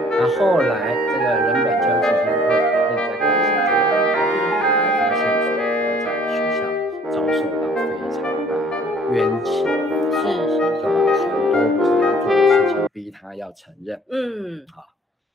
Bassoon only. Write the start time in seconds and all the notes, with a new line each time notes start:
Already playing: D#2
0.35 D#2
0.83 D#2
1.32 D#2
1.78 F2
2.26 D#2
2.73 A#2
3.20 D2
3.68 D#2
4.16 D#2
4.63 D2
5.10 D#2
5.57 A#2
6.06 D#2
7.04 D#2
7.52 D#2
8.00 D#2
8.47 D#2
8.95 D#2
9.43 F2
9.90 D#2
10.37 A#2
10.85 D#2
11.32 D2
11.80 D#2
12.27 G#2
12.75 G#2